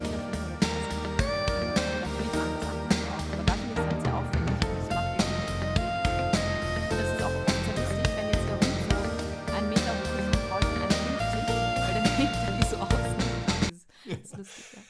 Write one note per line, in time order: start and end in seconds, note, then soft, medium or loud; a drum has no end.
0.00 0.17 D#2 loud
0.00 11.44 D#3 medium
0.00 4.58 G3 medium
0.00 0.67 A#3 loud
0.00 4.58 A#3 medium
0.00 0.68 D4 medium
0.00 0.68 D#4 medium
0.00 0.68 G4 medium
0.00 4.58 G4 medium
0.00 0.68 A#4 loud
0.00 4.58 D5 medium
0.05 0.15 D#4 medium
0.05 closed hi-hat medium
0.19 muted clean electric guitar stroke soft
0.33 0.54 D#2 loud
0.33 0.43 A3 medium
0.33 closed hi-hat medium
0.62 0.83 D#2 loud
0.62 0.72 A#3 medium
0.62 1.16 A#4 medium
0.62 snare loud
0.62 closed hi-hat medium
0.62 tambourine medium
0.90 1.21 D#2 medium
0.90 muted clean electric guitar stroke soft
0.90 closed hi-hat medium
1.05 1.15 G3 medium
1.19 1.29 A3 medium
1.19 1.79 D5 loud
1.19 kick medium
1.19 closed hi-hat medium
1.47 1.68 D#2 loud
1.47 2.07 A#3 medium
1.47 2.07 D4 medium
1.47 2.08 D#4 medium
1.47 2.08 G4 medium
1.47 2.08 A#4 medium
1.47 muted clean electric guitar stroke soft
1.47 kick medium
1.47 closed hi-hat medium
1.62 1.72 A#3 medium
1.76 1.97 D#2 loud
1.76 1.86 C4 medium
1.76 2.05 C5 loud
1.76 snare loud
1.76 closed hi-hat medium
1.76 tambourine medium
2.05 2.25 D2 medium
2.05 3.16 A#4 medium
2.05 muted clean electric guitar stroke soft
2.05 open hi-hat medium
2.19 2.29 A3 medium
2.33 2.54 D#2 loud
2.33 3.13 A#3 medium
2.33 3.13 D4 medium
2.33 3.13 D#4 medium
2.33 2.44 D#4 medium
2.33 3.13 G4 medium
2.33 3.14 A#4 medium
2.33 closed hi-hat medium
2.48 muted clean electric guitar stroke soft
2.62 2.82 D#2 loud
2.62 2.72 A3 medium
2.62 closed hi-hat medium
2.90 3.11 D#2 loud
2.90 3.01 A#3 medium
2.90 snare loud
2.90 closed hi-hat medium
2.90 tambourine medium
3.19 3.50 D#2 medium
3.19 muted clean electric guitar stroke soft
3.19 closed hi-hat medium
3.33 3.43 G3 medium
3.47 3.58 A3 medium
3.47 kick loud
3.47 snare medium
3.76 3.97 D#2 loud
3.76 4.36 A#3 medium
3.76 4.36 D4 medium
3.76 4.36 D#4 medium
3.76 4.36 G4 medium
3.76 4.36 A#4 medium
3.76 4.03 A5 medium
3.76 muted clean electric guitar stroke soft
3.76 high tom medium
3.90 4.00 A#3 medium
3.90 high tom medium
4.05 4.25 D#2 medium
4.05 4.15 A3 medium
4.05 4.58 G5 medium
4.05 mid tom medium
4.33 4.54 E2 medium
4.33 muted clean electric guitar stroke soft
4.33 floor tom loud
4.47 4.57 G3 medium
4.47 floor tom loud
4.61 4.83 F1 loud
4.61 4.72 F3 medium
4.61 8.87 F3 medium
4.61 5.41 A3 medium
4.61 8.87 A3 medium
4.61 5.42 C4 medium
4.61 8.87 C4 medium
4.61 5.42 D#4 medium
4.61 5.42 F4 medium
4.61 6.88 F4 medium
4.61 5.42 A4 loud
4.61 kick loud
4.61 closed hi-hat medium
4.76 muted clean electric guitar stroke soft
4.90 5.11 F1 loud
4.90 5.00 A3 medium
4.90 5.22 F5 loud
4.90 closed hi-hat medium
5.19 5.40 F1 loud
5.19 5.29 C4 medium
5.19 5.79 D#5 loud
5.19 snare loud
5.19 closed hi-hat medium
5.19 tambourine medium
5.47 5.78 F1 loud
5.47 muted clean electric guitar stroke soft
5.47 closed hi-hat medium
5.62 5.72 G3 medium
5.76 5.86 A3 medium
5.76 6.36 F5 loud
5.76 kick loud
5.76 closed hi-hat medium
6.04 6.25 F1 loud
6.04 6.64 A3 medium
6.04 6.65 C4 medium
6.04 6.65 D#4 medium
6.04 6.65 F4 medium
6.04 6.65 A4 medium
6.04 muted clean electric guitar stroke soft
6.04 kick medium
6.04 closed hi-hat medium
6.19 6.29 C4 medium
6.33 6.54 F1 loud
6.33 6.43 D4 medium
6.33 6.91 D#5 loud
6.33 snare loud
6.33 closed hi-hat loud
6.33 tambourine medium
6.62 6.83 E1 medium
6.62 muted clean electric guitar stroke soft
6.62 open hi-hat medium
6.76 6.86 A3 medium
6.90 7.11 F1 loud
6.90 7.01 F3 medium
6.90 7.70 A3 medium
6.90 7.70 C4 medium
6.90 7.70 D#4 medium
6.90 7.70 F4 medium
6.90 11.44 G4 medium
6.90 7.71 A4 medium
6.90 7.44 C5 loud
6.90 closed hi-hat medium
7.05 muted clean electric guitar stroke soft
7.19 7.40 F1 loud
7.19 7.29 A3 medium
7.19 closed hi-hat medium
7.48 7.68 F1 loud
7.48 7.58 C4 medium
7.48 7.75 C5 medium
7.48 snare loud
7.48 closed hi-hat medium
7.48 tambourine medium
7.76 8.07 F1 loud
7.76 8.87 D#5 loud
7.76 muted clean electric guitar stroke soft
7.76 closed hi-hat medium
7.91 8.01 G3 medium
8.05 8.15 A3 medium
8.05 kick medium
8.05 closed hi-hat medium
8.33 8.54 F1 loud
8.33 8.90 A3 medium
8.33 8.90 C4 medium
8.33 8.89 D#4 medium
8.33 8.91 F4 medium
8.33 8.89 G4 medium
8.33 muted clean electric guitar stroke soft
8.33 kick medium
8.33 closed hi-hat medium
8.48 8.58 A3 medium
8.62 8.82 F1 loud
8.62 8.72 C4 medium
8.62 snare loud
8.62 closed hi-hat loud
8.62 tambourine medium
8.90 9.32 D#2 loud
8.90 11.45 G3 medium
8.90 9.82 A#3 loud
8.90 11.45 A#3 medium
8.90 9.82 D4 medium
8.90 9.82 D#4 medium
8.90 9.82 G4 medium
8.90 9.82 A#4 loud
8.90 11.45 D5 medium
8.90 muted clean electric guitar stroke soft
8.90 kick loud
8.90 open hi-hat medium
9.05 9.15 A3 medium
9.19 9.29 D#4 medium
9.19 closed hi-hat medium
9.33 muted clean electric guitar stroke soft
9.48 9.68 D#2 loud
9.48 9.58 A3 medium
9.48 9.79 D5 medium
9.48 closed hi-hat medium
9.76 9.97 D#2 loud
9.76 9.86 A#3 medium
9.76 10.36 C5 medium
9.76 snare loud
9.76 closed hi-hat medium
9.76 tambourine medium
10.05 10.36 D#2 loud
10.05 muted clean electric guitar stroke soft
10.05 closed hi-hat medium
10.19 10.29 G3 medium
10.33 10.43 A3 medium
10.33 10.93 D5 loud
10.33 kick medium
10.33 closed hi-hat medium
10.61 10.83 D#2 loud
10.61 11.21 A#3 medium
10.61 11.22 D4 medium
10.61 11.22 D#4 medium
10.61 11.22 G4 medium
10.61 11.22 A#4 medium
10.61 muted clean electric guitar stroke soft
10.61 kick medium
10.61 closed hi-hat medium
10.76 10.86 A#3 medium
10.90 11.11 D#2 loud
10.90 11.00 C4 medium
10.90 11.20 D#5 loud
10.90 snare loud
10.90 closed hi-hat loud
10.90 tambourine medium
11.19 11.40 A1 medium
11.19 13.44 F5 loud
11.19 muted clean electric guitar stroke soft
11.19 open hi-hat medium
11.33 11.43 A3 medium
11.47 11.68 A#1 loud
11.47 13.70 D3 medium
11.47 13.70 F3 medium
11.47 12.27 A#3 medium
11.47 13.70 A#3 medium
11.47 11.58 A#3 medium
11.47 12.27 D4 medium
11.47 12.28 F4 medium
11.47 13.70 F4 medium
11.47 12.28 A4 medium
11.47 12.28 A#4 medium
11.47 closed hi-hat medium
11.62 muted clean electric guitar stroke soft
11.76 11.97 A#1 loud
11.76 11.86 C4 medium
11.76 closed hi-hat medium
12.05 12.25 A#1 medium
12.05 12.15 D4 medium
12.05 snare loud
12.05 closed hi-hat medium
12.05 tambourine medium
12.33 12.64 A#1 loud
12.33 muted clean electric guitar stroke soft
12.33 closed hi-hat medium
12.48 12.58 G3 medium
12.62 12.72 A3 medium
12.62 kick medium
12.62 closed hi-hat medium
12.90 13.11 A#1 medium
12.90 13.50 A#3 medium
12.90 13.50 D4 medium
12.90 13.50 F4 medium
12.90 13.51 A4 medium
12.90 13.51 A#4 loud
12.90 muted clean electric guitar stroke soft
12.90 kick medium
12.90 closed hi-hat medium
13.05 13.15 A#3 medium
13.19 13.40 A#1 loud
13.19 13.29 C4 medium
13.19 13.46 F5 medium
13.19 snare medium
13.48 13.68 E1 medium
13.48 13.70 A5 medium
13.48 muted clean electric guitar stroke soft
13.48 snare loud
13.62 13.70 A3 medium
13.62 snare loud